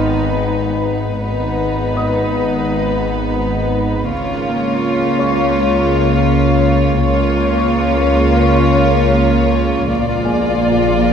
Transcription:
0, 0, Header, 1, 8, 480
1, 0, Start_track
1, 0, Tempo, 722892
1, 809, Time_signature, 4, 2, 24, 8
1, 7384, End_track
2, 0, Start_track
2, 0, Title_t, "Felt piano"
2, 0, Program_c, 0, 0
2, 0, Control_c, 0, 64, 127
2, 0, Note_on_c, 0, 77, 25
2, 0, Note_on_c, 0, 89, 39
2, 1027, Note_off_c, 0, 77, 0
2, 1027, Note_off_c, 0, 89, 0
2, 1298, Note_on_c, 0, 75, 27
2, 1305, Note_on_c, 0, 87, 38
2, 2707, Note_off_c, 0, 75, 0
2, 2711, Note_off_c, 0, 87, 0
2, 2742, Control_c, 0, 64, 0
2, 2861, Control_c, 0, 64, 127
2, 3446, Note_on_c, 0, 73, 29
2, 3452, Note_on_c, 0, 85, 41
2, 4861, Note_off_c, 0, 73, 0
2, 4864, Note_off_c, 0, 85, 0
2, 6581, Control_c, 0, 64, 0
2, 6691, Control_c, 0, 64, 127
2, 6807, Note_on_c, 0, 80, 43
2, 6811, Note_on_c, 0, 68, 38
2, 7384, Note_off_c, 0, 68, 0
2, 7384, Note_off_c, 0, 80, 0
2, 7384, End_track
3, 0, Start_track
3, 0, Title_t, "Violin section"
3, 0, Program_c, 1, 48
3, 0, Note_on_c, 1, 71, 43
3, 780, Note_off_c, 1, 71, 0
3, 804, Note_on_c, 1, 71, 48
3, 2700, Note_off_c, 1, 71, 0
3, 2724, Note_on_c, 1, 73, 54
3, 4620, Note_off_c, 1, 73, 0
3, 4653, Note_on_c, 1, 73, 61
3, 6545, Note_off_c, 1, 73, 0
3, 6572, Note_on_c, 1, 74, 64
3, 7384, Note_off_c, 1, 74, 0
3, 7384, End_track
4, 0, Start_track
4, 0, Title_t, "Violin section"
4, 0, Program_c, 2, 48
4, 0, Note_on_c, 2, 63, 43
4, 778, Note_off_c, 2, 63, 0
4, 807, Note_on_c, 2, 63, 42
4, 2702, Note_off_c, 2, 63, 0
4, 2728, Note_on_c, 2, 65, 47
4, 4622, Note_off_c, 2, 65, 0
4, 4662, Note_on_c, 2, 65, 55
4, 6549, Note_off_c, 2, 65, 0
4, 6574, Note_on_c, 2, 65, 60
4, 7384, Note_off_c, 2, 65, 0
4, 7384, End_track
5, 0, Start_track
5, 0, Title_t, "Viola section"
5, 0, Program_c, 3, 48
5, 0, Note_on_c, 3, 59, 42
5, 781, Note_off_c, 3, 59, 0
5, 794, Note_on_c, 3, 59, 43
5, 2695, Note_off_c, 3, 59, 0
5, 2724, Note_on_c, 3, 58, 48
5, 4620, Note_off_c, 3, 58, 0
5, 4647, Note_on_c, 3, 58, 61
5, 6542, Note_off_c, 3, 58, 0
5, 6563, Note_on_c, 3, 58, 61
5, 7384, Note_off_c, 3, 58, 0
5, 7384, End_track
6, 0, Start_track
6, 0, Title_t, "Cello section"
6, 0, Program_c, 4, 48
6, 0, Note_on_c, 4, 44, 45
6, 782, Note_off_c, 4, 44, 0
6, 804, Note_on_c, 4, 44, 43
6, 2700, Note_off_c, 4, 44, 0
6, 2736, Note_on_c, 4, 49, 51
6, 4626, Note_off_c, 4, 49, 0
6, 4653, Note_on_c, 4, 49, 58
6, 6545, Note_off_c, 4, 49, 0
6, 6571, Note_on_c, 4, 46, 62
6, 7384, Note_off_c, 4, 46, 0
6, 7384, End_track
7, 0, Start_track
7, 0, Title_t, "Double bass section"
7, 0, Program_c, 5, 48
7, 0, Note_on_c, 5, 32, 38
7, 778, Note_off_c, 5, 32, 0
7, 808, Note_on_c, 5, 32, 44
7, 2702, Note_off_c, 5, 32, 0
7, 2729, Note_on_c, 5, 37, 48
7, 4623, Note_off_c, 5, 37, 0
7, 4650, Note_on_c, 5, 37, 58
7, 6543, Note_off_c, 5, 37, 0
7, 6561, Note_on_c, 5, 34, 59
7, 7384, Note_off_c, 5, 34, 0
7, 7384, End_track
8, 0, Start_track
8, 0, Title_t, "Synth drone"
8, 0, Program_c, 6, 95
8, 0, Note_on_c, 6, 32, 60
8, 784, Note_off_c, 6, 32, 0
8, 804, Note_on_c, 6, 32, 61
8, 2700, Note_off_c, 6, 32, 0
8, 2737, Note_on_c, 6, 37, 63
8, 4643, Note_off_c, 6, 37, 0
8, 4651, Note_on_c, 6, 37, 68
8, 6544, Note_off_c, 6, 37, 0
8, 6563, Note_on_c, 6, 34, 67
8, 7384, Note_off_c, 6, 34, 0
8, 7384, End_track
0, 0, End_of_file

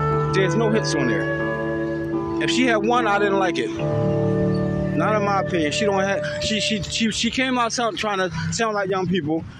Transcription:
0, 0, Header, 1, 3, 480
1, 0, Start_track
1, 0, Key_signature, 2, "major"
1, 0, Tempo, 1242236
1, 278, Tempo, 1395349
1, 758, Tempo, 1675978
1, 1238, Time_signature, 3, 2, 24, 8
1, 1238, Tempo, 1474201
1, 2678, Tempo, 1418440
1, 3004, End_track
2, 0, Start_track
2, 0, Title_t, "Flute"
2, 0, Program_c, 0, 73
2, 0, Note_on_c, 0, 69, 53
2, 155, Note_on_c, 0, 71, 42
2, 161, Note_off_c, 0, 69, 0
2, 276, Note_on_c, 0, 73, 47
2, 282, Note_off_c, 0, 71, 0
2, 757, Note_off_c, 0, 73, 0
2, 1227, Note_on_c, 0, 74, 34
2, 2190, Note_off_c, 0, 74, 0
2, 3004, End_track
3, 0, Start_track
3, 0, Title_t, "Harp"
3, 0, Program_c, 1, 46
3, 0, Note_on_c, 1, 38, 38
3, 39, Note_on_c, 1, 57, 21
3, 41, Note_on_c, 1, 64, 22
3, 42, Note_on_c, 1, 67, 27
3, 278, Note_off_c, 1, 57, 0
3, 279, Note_off_c, 1, 67, 0
3, 280, Note_off_c, 1, 64, 0
3, 281, Note_on_c, 1, 57, 23
3, 284, Note_on_c, 1, 64, 23
3, 284, Note_on_c, 1, 67, 25
3, 504, Note_off_c, 1, 57, 0
3, 505, Note_off_c, 1, 64, 0
3, 506, Note_off_c, 1, 67, 0
3, 508, Note_on_c, 1, 57, 20
3, 510, Note_on_c, 1, 64, 22
3, 511, Note_on_c, 1, 67, 24
3, 756, Note_off_c, 1, 57, 0
3, 758, Note_off_c, 1, 64, 0
3, 759, Note_off_c, 1, 67, 0
3, 760, Note_on_c, 1, 57, 23
3, 761, Note_on_c, 1, 64, 24
3, 764, Note_on_c, 1, 67, 25
3, 996, Note_off_c, 1, 57, 0
3, 998, Note_off_c, 1, 64, 0
3, 999, Note_off_c, 1, 67, 0
3, 1000, Note_on_c, 1, 57, 18
3, 1001, Note_on_c, 1, 64, 19
3, 1002, Note_on_c, 1, 67, 20
3, 1128, Note_off_c, 1, 38, 0
3, 1237, Note_on_c, 1, 38, 26
3, 1259, Note_off_c, 1, 64, 0
3, 1260, Note_off_c, 1, 67, 0
3, 1273, Note_on_c, 1, 45, 22
3, 1309, Note_on_c, 1, 54, 21
3, 1340, Note_off_c, 1, 57, 0
3, 1344, Note_on_c, 1, 57, 22
3, 1379, Note_on_c, 1, 62, 21
3, 1414, Note_on_c, 1, 66, 20
3, 2343, Note_off_c, 1, 62, 0
3, 2378, Note_off_c, 1, 66, 0
3, 2428, Note_off_c, 1, 57, 0
3, 2507, Note_off_c, 1, 38, 0
3, 2512, Note_off_c, 1, 54, 0
3, 2543, Note_off_c, 1, 45, 0
3, 3004, End_track
0, 0, End_of_file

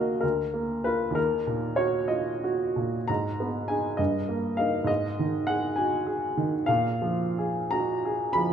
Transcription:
0, 0, Header, 1, 2, 480
1, 0, Start_track
1, 0, Key_signature, -6, "minor"
1, 0, Tempo, 619195
1, 907, Time_signature, 6, 3, 24, 8
1, 1380, Tempo, 655022
1, 2340, Tempo, 598802
1, 5220, Tempo, 695249
1, 5700, Tempo, 643087
1, 6554, End_track
2, 0, Start_track
2, 0, Title_t, "Grand piano"
2, 0, Program_c, 0, 0
2, 0, Control_c, 0, 64, 127
2, 0, Note_on_c, 0, 39, 30
2, 0, Note_on_c, 0, 58, 25
2, 0, Note_on_c, 0, 66, 26
2, 0, Note_on_c, 0, 70, 26
2, 0, Note_on_c, 0, 75, 40
2, 0, Note_on_c, 0, 77, 56
2, 80, Note_off_c, 0, 58, 0
2, 147, Note_off_c, 0, 70, 0
2, 151, Note_off_c, 0, 39, 0
2, 157, Note_off_c, 0, 66, 0
2, 159, Note_on_c, 0, 70, 44
2, 172, Note_off_c, 0, 75, 0
2, 176, Note_on_c, 0, 38, 30
2, 191, Control_c, 0, 64, 0
2, 198, Note_off_c, 0, 77, 0
2, 305, Control_c, 0, 64, 127
2, 415, Note_on_c, 0, 58, 27
2, 652, Note_off_c, 0, 70, 0
2, 654, Note_on_c, 0, 71, 48
2, 669, Note_on_c, 0, 70, 27
2, 670, Note_on_c, 0, 65, 25
2, 809, Note_off_c, 0, 58, 0
2, 857, Note_on_c, 0, 39, 33
2, 880, Note_off_c, 0, 70, 0
2, 885, Note_off_c, 0, 38, 0
2, 887, Note_off_c, 0, 65, 0
2, 891, Note_on_c, 0, 70, 52
2, 903, Note_off_c, 0, 71, 0
2, 919, Control_c, 0, 64, 0
2, 1057, Control_c, 0, 64, 127
2, 1139, Note_on_c, 0, 46, 25
2, 1366, Note_on_c, 0, 73, 50
2, 1371, Note_off_c, 0, 70, 0
2, 1378, Note_on_c, 0, 66, 28
2, 1511, Note_off_c, 0, 46, 0
2, 1598, Note_on_c, 0, 75, 41
2, 1599, Note_off_c, 0, 73, 0
2, 1612, Note_on_c, 0, 65, 22
2, 1748, Note_off_c, 0, 66, 0
2, 1850, Note_off_c, 0, 65, 0
2, 1863, Note_on_c, 0, 66, 31
2, 2098, Note_on_c, 0, 46, 27
2, 2253, Note_off_c, 0, 66, 0
2, 2286, Note_off_c, 0, 39, 0
2, 2329, Note_on_c, 0, 82, 60
2, 2335, Note_off_c, 0, 75, 0
2, 2339, Note_off_c, 0, 46, 0
2, 2342, Note_on_c, 0, 44, 36
2, 2353, Control_c, 0, 64, 0
2, 2472, Control_c, 0, 64, 127
2, 2590, Note_on_c, 0, 59, 27
2, 2812, Note_on_c, 0, 80, 50
2, 2817, Note_off_c, 0, 82, 0
2, 2826, Note_on_c, 0, 68, 29
2, 2827, Note_on_c, 0, 63, 26
2, 2968, Note_off_c, 0, 59, 0
2, 3038, Note_off_c, 0, 68, 0
2, 3039, Note_off_c, 0, 63, 0
2, 3040, Note_off_c, 0, 44, 0
2, 3046, Note_on_c, 0, 75, 48
2, 3055, Note_off_c, 0, 80, 0
2, 3060, Note_on_c, 0, 43, 32
2, 3074, Control_c, 0, 64, 0
2, 3201, Control_c, 0, 64, 127
2, 3298, Note_on_c, 0, 58, 29
2, 3526, Note_on_c, 0, 77, 52
2, 3527, Note_off_c, 0, 75, 0
2, 3543, Note_on_c, 0, 63, 28
2, 3543, Note_on_c, 0, 70, 31
2, 3680, Note_off_c, 0, 58, 0
2, 3744, Note_on_c, 0, 44, 37
2, 3755, Note_off_c, 0, 43, 0
2, 3758, Note_off_c, 0, 63, 0
2, 3758, Note_off_c, 0, 70, 0
2, 3768, Note_on_c, 0, 75, 60
2, 3773, Note_off_c, 0, 77, 0
2, 3790, Control_c, 0, 64, 0
2, 3899, Control_c, 0, 64, 127
2, 4025, Note_on_c, 0, 51, 31
2, 4246, Note_on_c, 0, 78, 59
2, 4255, Note_off_c, 0, 75, 0
2, 4258, Note_on_c, 0, 68, 29
2, 4405, Note_off_c, 0, 51, 0
2, 4478, Note_on_c, 0, 80, 47
2, 4490, Note_off_c, 0, 78, 0
2, 4497, Note_on_c, 0, 66, 25
2, 4638, Note_off_c, 0, 68, 0
2, 4725, Note_on_c, 0, 68, 37
2, 4734, Note_off_c, 0, 66, 0
2, 4972, Note_on_c, 0, 51, 32
2, 5113, Note_off_c, 0, 68, 0
2, 5170, Note_off_c, 0, 44, 0
2, 5204, Note_on_c, 0, 77, 62
2, 5209, Note_off_c, 0, 80, 0
2, 5219, Note_off_c, 0, 51, 0
2, 5220, Note_on_c, 0, 46, 42
2, 5231, Control_c, 0, 64, 0
2, 5333, Control_c, 0, 64, 127
2, 5451, Note_on_c, 0, 53, 30
2, 5705, Note_on_c, 0, 68, 34
2, 5855, Note_off_c, 0, 53, 0
2, 5945, Note_on_c, 0, 82, 62
2, 5948, Note_off_c, 0, 77, 0
2, 5958, Note_on_c, 0, 66, 26
2, 6102, Note_off_c, 0, 68, 0
2, 6194, Note_off_c, 0, 66, 0
2, 6203, Note_on_c, 0, 68, 37
2, 6411, Note_on_c, 0, 83, 67
2, 6418, Note_off_c, 0, 82, 0
2, 6426, Note_on_c, 0, 53, 32
2, 6554, Note_off_c, 0, 46, 0
2, 6554, Note_off_c, 0, 53, 0
2, 6554, Note_off_c, 0, 68, 0
2, 6554, Note_off_c, 0, 83, 0
2, 6554, End_track
0, 0, End_of_file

